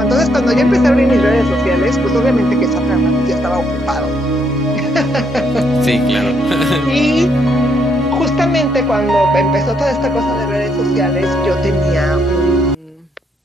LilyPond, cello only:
\new Staff \with { instrumentName = "Cello" } { \time 4/4 \key des \mixolydian \tempo 4 = 56 ces'4 des'4 ces'8 ces'4 r8 | r4 ces'4 des'8 ces'4 des'8 | r1 | }